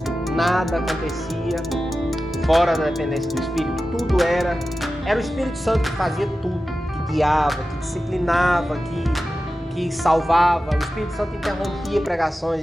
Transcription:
0.00 0.04 C3 loud
0.00 0.27 C3 medium
0.00 0.05 E3 medium
0.00 0.07 A3 loud
0.00 0.08 C4 medium
0.00 0.10 E4 loud
0.00 4.99 E4 medium
0.00 4.99 A4 medium
0.00 1.68 C5 medium
0.00 4.99 A5 medium
0.05 0.36 A1 loud
0.05 0.28 E3 medium
0.05 0.29 A3 medium
0.05 0.29 C4 medium
0.05 0.25 F4 loud
0.05 closed hi-hat medium
0.10 0.30 E4 loud
0.27 0.46 G4 medium
0.27 closed hi-hat medium
0.34 0.59 A2 loud
0.34 0.65 C3 medium
0.34 0.66 E3 medium
0.34 0.67 A3 medium
0.39 0.68 C4 medium
0.39 0.68 E4 medium
0.47 0.76 A4 medium
0.47 closed hi-hat medium
0.58 0.68 A#1 medium
0.68 1.08 A1 loud
0.68 closed hi-hat medium
0.75 1.36 C3 medium
0.75 1.37 E3 medium
0.75 1.38 A3 medium
0.75 0.97 G4 medium
0.80 1.39 C4 medium
0.80 1.39 G4 medium
0.89 clap loud
0.89 closed hi-hat medium
0.99 1.18 F4 medium
1.09 1.29 A1 loud
1.09 closed hi-hat medium
1.20 1.68 E4 medium
1.30 1.50 A2 loud
1.30 closed hi-hat medium
1.51 1.71 A1 loud
1.51 closed hi-hat soft
1.58 closed hi-hat medium
1.65 2.14 C3 loud
1.65 closed hi-hat medium
1.70 2.01 A1 loud
1.70 2.15 E3 medium
1.70 2.16 A3 medium
1.70 1.91 C4 loud
1.70 2.17 C4 medium
1.70 4.99 C5 medium
1.70 closed hi-hat medium
1.74 2.17 E4 loud
1.92 2.11 D4 medium
1.92 closed hi-hat medium
2.03 2.32 A1 loud
2.13 2.42 E4 medium
2.13 closed hi-hat medium
2.31 2.66 E2 loud
2.31 2.62 C3 medium
2.31 2.63 E3 medium
2.31 2.63 A3 medium
2.31 closed hi-hat medium
2.35 2.64 C4 medium
2.35 2.65 E4 medium
2.43 2.63 F4 medium
2.43 kick loud
2.54 clap loud
2.54 closed hi-hat medium
2.64 2.74 E3 loud
2.64 2.83 G4 medium
2.72 3.08 A1 loud
2.72 3.18 C3 medium
2.72 3.19 E3 medium
2.72 3.19 A3 medium
2.72 closed hi-hat medium
2.76 3.20 C4 medium
2.76 3.21 E4 medium
2.85 3.34 E4 medium
2.96 closed hi-hat medium
3.06 3.36 C3 loud
3.16 closed hi-hat soft
3.23 closed hi-hat medium
3.30 3.58 C3 medium
3.30 closed hi-hat medium
3.35 3.67 A1 loud
3.35 3.58 E3 medium
3.35 3.59 A3 medium
3.35 3.60 C4 medium
3.35 3.56 F4 loud
3.35 closed hi-hat medium
3.40 3.61 E4 loud
3.58 3.77 G4 medium
3.58 closed hi-hat medium
3.65 3.90 A1 loud
3.65 3.96 C3 medium
3.65 3.97 E3 medium
3.65 3.98 A3 medium
3.70 3.99 C4 medium
3.70 3.99 E4 medium
3.78 4.08 A4 medium
3.78 closed hi-hat medium
3.89 3.99 E2 loud
3.99 4.32 A1 loud
3.99 closed hi-hat medium
4.07 4.68 C3 medium
4.07 4.68 E3 medium
4.07 4.69 A3 medium
4.07 4.29 G4 medium
4.07 kick medium
4.11 4.70 C4 medium
4.11 4.71 G4 medium
4.20 clap loud
4.20 closed hi-hat medium
4.30 4.40 G1 loud
4.30 4.49 F4 medium
4.40 4.60 A1 loud
4.40 closed hi-hat medium
4.51 4.80 E4 medium
4.61 4.81 A1 loud
4.61 closed hi-hat medium
4.66 closed hi-hat medium
4.72 closed hi-hat medium
4.77 closed hi-hat medium
4.82 5.02 A1 loud
4.82 5.01 D4 medium
4.82 clap medium
4.82 closed hi-hat medium
5.02 5.25 A1 loud
5.02 5.21 C4 loud
5.23 5.33 C2 loud
5.23 5.42 D4 medium
5.34 5.63 A1 loud
5.43 5.73 E4 medium
5.65 6.04 A1 loud
5.75 5.94 F4 medium
5.75 kick medium
5.85 clap loud
5.96 6.15 G4 medium
6.06 6.66 A2 loud
6.16 6.65 E4 medium
6.68 6.98 A1 loud
6.68 6.87 F4 loud
6.89 7.08 G4 medium
6.99 7.21 A2 loud
7.09 7.38 A4 medium
7.20 7.30 A#1 medium
7.30 7.70 A1 loud
7.40 7.59 G4 medium
7.51 clap loud
7.61 7.80 F4 medium
7.71 7.91 A1 loud
7.82 8.30 E4 medium
7.92 8.12 A2 loud
8.13 8.33 A1 loud
8.34 8.63 A1 loud
8.34 8.53 C4 loud
8.54 8.73 D4 medium
8.65 8.94 A1 loud
8.75 9.04 E4 medium
8.96 9.28 E2 loud
9.05 9.25 F4 medium
9.05 kick medium
9.16 clap loud
9.26 9.37 E3 loud
9.26 9.45 G4 medium
9.37 9.70 A1 loud
9.47 9.96 E4 medium
9.68 9.98 C3 loud
9.99 10.29 A1 loud
9.99 10.18 F4 loud
10.20 10.39 G4 medium
10.30 10.52 A1 loud
10.41 10.70 A4 medium
10.51 10.61 E2 medium
10.61 10.94 A1 loud
10.71 10.91 G4 medium
10.71 kick medium
10.82 clap loud
10.92 11.02 G1 loud
10.92 11.11 F4 medium
11.03 11.22 A1 loud
11.13 11.42 E4 medium
11.23 11.43 A1 loud
11.44 11.64 A1 loud
11.44 11.63 D4 medium
11.44 clap medium
11.64 11.87 A1 loud
11.64 11.83 C4 loud
11.64 closed hi-hat medium
11.85 11.95 C2 loud
11.85 12.04 D4 medium
11.85 closed hi-hat medium
11.96 12.06 A1 loud

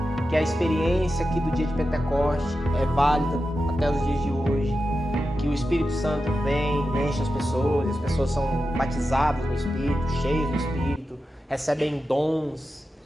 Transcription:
0.00 0.14 G#1 loud
0.00 0.39 G#2 loud
0.00 0.17 B2 medium
0.00 0.63 D#3 loud
0.00 0.82 G#3 medium
0.00 0.85 G#3 medium
0.00 0.85 B3 medium
0.00 0.38 G#4 loud
0.00 0.82 G#4 medium
0.00 8.03 B4 medium
0.00 0.84 C#5 medium
0.00 0.38 A#5 medium
0.18 0.83 D#2 loud
0.18 0.86 B2 medium
0.40 0.85 G#2 medium
0.40 0.85 G#4 loud
0.40 0.62 G#5 medium
0.63 0.86 G#3 medium
0.63 0.84 B5 medium
0.85 1.50 E1 loud
0.85 1.74 E2 medium
0.85 2.64 E3 medium
0.85 4.43 E3 medium
0.85 4.43 E4 medium
0.85 10.96 G#4 medium
1.08 1.97 B2 medium
1.08 1.72 G#5 medium
1.30 2.43 E3 medium
1.30 1.74 B3 medium
1.53 2.45 E1 loud
1.53 2.66 B3 loud
1.76 2.20 E2 loud
1.76 3.10 B3 medium
1.98 2.87 B2 medium
2.20 2.65 E2 medium
2.20 3.99 G#4 loud
2.43 2.57 E2 loud
2.43 3.56 G#3 medium
2.55 2.65 E1 loud
2.65 3.25 E1 loud
2.65 3.55 E2 loud
2.65 4.46 E3 medium
2.65 3.52 B5 loud
2.89 3.77 B2 medium
3.11 4.24 E3 medium
3.11 3.55 B3 medium
3.23 3.76 B1 loud
3.34 4.47 B3 medium
3.56 4.00 E2 loud
3.56 4.47 B3 medium
3.56 3.78 A#5 medium
3.79 4.25 E1 loud
3.79 4.46 B2 medium
3.79 4.43 G#5 loud
4.00 4.47 E2 medium
4.00 4.46 G#4 medium
4.24 4.45 E2 loud
4.24 4.46 G#3 medium
4.46 4.93 G#1 loud
4.46 4.56 B1 medium
4.46 4.56 G#2 medium
4.46 5.36 G#2 loud
4.46 4.56 D#3 medium
4.46 8.04 G#3 medium
4.46 6.25 G#3 medium
4.46 8.04 D#5 medium
4.69 5.58 B2 medium
4.69 5.33 G#5 loud
4.91 5.05 B1 loud
4.91 6.04 D#3 medium
4.91 5.36 B3 medium
5.03 5.13 G#1 loud
5.14 6.23 G#1 loud
5.14 5.47 B1 loud
5.14 5.47 G#2 loud
5.14 5.47 D#3 loud
5.14 6.27 B3 medium
5.37 5.80 G#2 medium
5.37 6.70 B3 medium
5.59 6.48 B2 medium
5.81 6.26 G#2 medium
5.81 7.60 G#4 loud
6.05 7.18 G#3 medium
6.26 7.36 G#1 loud
6.26 6.37 B1 medium
6.26 6.37 G#2 medium
6.26 7.16 G#2 medium
6.26 6.37 D#3 medium
6.26 8.07 G#3 medium
6.26 7.13 B5 loud
6.49 7.39 B2 medium
6.72 7.85 D#3 loud
6.72 7.16 B3 medium
6.94 7.27 B1 loud
6.94 7.27 G#2 loud
6.94 7.27 D#3 loud
6.94 8.07 B3 medium
7.17 7.61 G#2 medium
7.17 8.07 B3 medium
7.17 7.59 A#5 medium
7.40 8.05 D#2 loud
7.40 8.07 B2 medium
7.61 8.07 G#2 medium
7.61 8.07 G#4 loud
7.61 7.84 G#5 medium
7.85 8.07 G#3 medium
7.85 8.06 B5 medium
8.07 8.72 E1 loud
8.07 8.17 B1 medium
8.07 8.96 E2 loud
8.07 8.17 G#2 medium
8.07 9.86 E3 medium
8.07 8.17 E3 loud
8.07 10.96 E3 medium
8.07 10.96 E4 medium
8.07 9.86 B4 medium
8.29 9.18 B2 medium
8.29 8.94 G#5 medium
8.52 9.65 E3 medium
8.52 8.96 B3 medium
8.75 9.67 E1 loud
8.75 9.08 B1 loud
8.75 9.08 G#2 loud
8.75 9.08 E3 loud
8.75 9.88 B3 loud
8.97 9.41 E2 loud
8.97 10.32 B3 medium
9.20 10.09 B2 medium
9.42 9.87 E2 medium
9.42 10.96 G#4 loud
9.65 9.79 E2 loud
9.65 10.78 G#3 medium
9.77 9.87 E1 loud
9.87 10.46 E1 loud
9.87 9.98 B1 medium
9.87 10.77 E2 loud
9.87 9.98 G#2 medium
9.87 10.96 E3 medium
9.87 9.98 E3 medium
9.87 10.96 B4 medium
9.87 10.74 B5 loud
10.10 10.96 B2 medium
10.33 10.96 E3 medium
10.33 10.77 B3 medium
10.45 10.96 B1 loud
10.55 10.88 B1 loud
10.55 10.88 G#2 loud
10.55 10.88 E3 loud
10.55 10.96 B3 medium
10.78 10.96 E2 loud
10.78 10.96 B3 medium
10.78 10.96 A#5 medium

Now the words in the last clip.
que a experiência aqui do dia de Pentecoste é válida até os dias de hoje, que o Espírito Santo vem e enche as pessoas, as pessoas são batizadas no Espírito, cheias do Espírito, recebem dons,